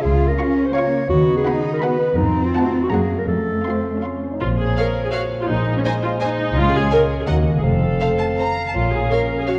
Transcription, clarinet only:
0.02 G#4
0.28 A#4
0.66 C5
0.74 C#5
1.10 F#4
1.37 G#4
1.74 A#4
1.82 B4
2.17 D#4
2.46 F4
2.83 F#4
2.91 G#4
3.19 A#4
3.28 A4
4.41 C#5
5.49 C5
6.56 C#5
7.27 D#5
7.63 F5

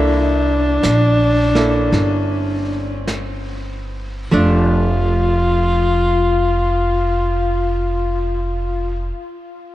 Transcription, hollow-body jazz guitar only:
Already playing: A#3 E4 A4
1.55 A#3 E4 A4
4.31 F3 A3 D4

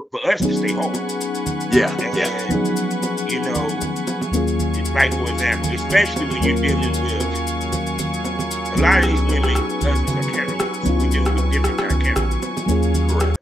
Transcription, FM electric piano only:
0.40 F#3 B3 C#4
0.44 D#4 G#4
2.48 F3 B3 C#4
2.53 F#3 D#4 G#4
4.31 D#2 F#3 A#3 C#4
4.36 F4 G#4
6.40 D#2 F#3 A#3 C#4
6.44 F4 A#4
8.75 F3 B3 C#4
8.79 F#3 D#4 G#4
10.83 F#3 B3 C#4
10.87 D#4 F4
12.66 F#3 A#3 C#4 F4
12.71 G#4

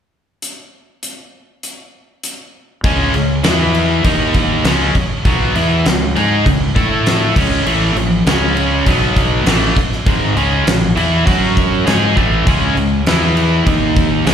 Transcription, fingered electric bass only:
2.84 C#2
3.14 C#2
3.44 E2
4.05 D#2
4.64 C#2
4.95 muted fingered electric bass stroke
5.25 B1
5.56 E2
5.86 C#2
6.16 G#2
6.46 C#2
6.76 A2
7.36 C#2
7.66 A1
7.95 A1
8.26 C#2
8.87 B1
9.46 A1
9.76 muted fingered electric bass stroke
10.06 G#1
10.36 C#2
10.67 A1
10.97 E2
11.27 F#2
11.87 G#2
12.17 A1
12.47 C#2
12.76 C#2
13.07 E2
13.66 D#2
14.26 C#2

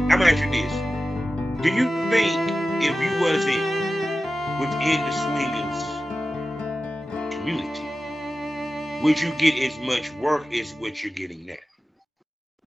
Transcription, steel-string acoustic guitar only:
Already playing: G2 D3 B3
0.08 D4
0.28 G2
0.50 D3
0.71 B3
0.93 D3
1.15 A2
1.38 B2
1.59 C3
1.80 E3
2.03 G3
2.23 E3
2.46 G3
2.68 G3
2.88 C3
3.12 E3
3.34 G3
3.55 E3
3.80 G3
4.02 E4
4.24 D2
4.47 D3
4.71 A3
4.92 D3
5.16 A3
5.40 D4
5.63 D2
5.86 D3
6.10 A3
6.34 D3
6.59 A3
6.83 D4
7.08 D2 D3
7.12 A3 D4 F4

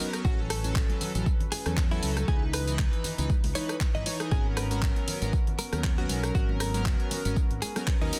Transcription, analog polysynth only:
0.00 F#3 B3 C#4 A#4
0.25 F#3 C#4 A4
0.64 F#3 C#4 A4
1.15 F#3 C#4 A4
1.66 F#3 C#4 A4
1.91 F#3 C#4 A4
2.03 F#3 C#4 A4
2.28 E3 D#4 B4
2.68 E3 D#4 B4
3.18 E3 D#4 B4
3.55 E3 D#4 B4
3.95 E3 D#4 B4
4.06 E3 D#4 C#5
4.20 E3 D#4 G#4
4.31 F#3 B3 C#4 A#4
4.71 F#3 B3 C#4 A#4
5.22 F#3 B3 C#4 A#4
5.73 F#3 B3 C#4 A#4
5.98 F#3 B3 C#4 A#4
6.09 F#3 B3 C#4 A#4
6.35 F#3 B3 C#4 A#4
6.74 F#3 B3 C#4 A#4
7.25 F#3 B3 C#4 A#4
7.76 F#3 B3 C#4 A#4
8.01 F#3 B3 C#4 A#4
8.13 F#3 B3 C#4 A#4

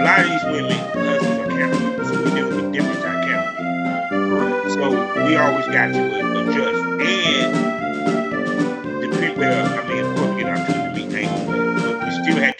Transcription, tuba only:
0.43 C2
0.94 A#1
1.46 F2
1.98 C2
2.51 G2
3.04 F2
3.58 F2
4.11 G2
4.64 G2
5.15 C2
5.66 C2
6.19 A#1
6.71 F2
7.25 G1
7.79 D2
8.31 G1
8.84 D2
9.36 C2
9.88 C2
10.41 F2
10.69 F1
10.95 G1
11.23 A1
11.48 A#1
12.02 F2

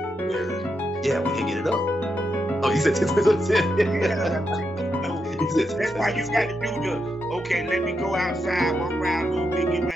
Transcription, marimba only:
0.19 F#4
0.80 G#4
1.11 C#5
1.41 E4
1.72 B4
2.02 G#4
2.63 G#4
2.94 C#5
3.25 E4
3.56 B4
3.85 G#4
4.16 E5
4.47 G#4
4.77 C#5
5.08 E4
5.39 B4
5.69 G#4
6.00 F5
6.30 G#4
6.61 D5
6.92 F4
7.23 A#4
7.53 G#4
7.68 F4
7.99 C#5
8.29 F4
8.60 A#4
8.90 D#4
9.21 F#4
9.52 F4
9.82 C#5

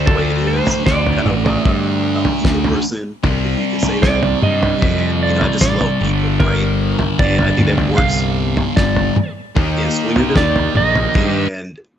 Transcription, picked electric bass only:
Already playing: D2
0.87 D2
1.25 A1
1.65 G2
2.44 D2
3.24 C2
4.03 C2
4.43 G2
4.83 F2
5.61 A1
6.01 G1
7.20 G1
7.59 D2
7.98 C2
8.77 G1
9.56 D#2
10.36 D#2
10.74 A#1
11.15 G2

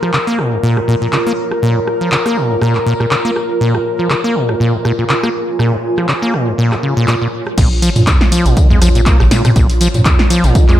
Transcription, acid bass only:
0.03 F3
0.14 C#3
0.27 A#3
0.39 A#2
0.52 G#2
0.63 A#2
0.77 G#2
0.88 A#2
1.02 A#2
1.13 C#3
1.27 A#3
1.62 A#2
1.76 G#2
2.01 F3
2.12 C#3
2.26 A#3
2.37 A#2
2.50 G#2
2.62 A#2
2.75 G#2
2.86 A#2
3.00 A#2
3.11 C#3
3.25 A#3
3.61 A#2
3.74 G#2
3.99 F3
4.10 C#3
4.24 A#3
4.35 A#2
4.49 G#2
4.60 A#2
4.74 G#2
4.85 A#2
4.99 A#2
5.10 C#3
5.23 A#3
5.59 A#2
5.73 G#2
5.98 F3
6.09 C#3
6.22 A#3
6.34 A#2
6.47 G#2
6.58 A#2
6.72 G#2
6.83 C#3
6.97 A#2
7.08 A#2
7.22 A#2
7.58 A#2
7.82 F3
8.07 D#3
8.32 F3
8.46 A#2
8.57 D#3
8.70 G#3
8.82 F3
8.95 A#2
9.06 A#3
9.20 A#2
9.31 A#2
9.45 C3
9.56 A#2
9.81 F3
10.06 D#3
10.30 F3
10.44 A#2
10.55 D#3
10.69 G#3

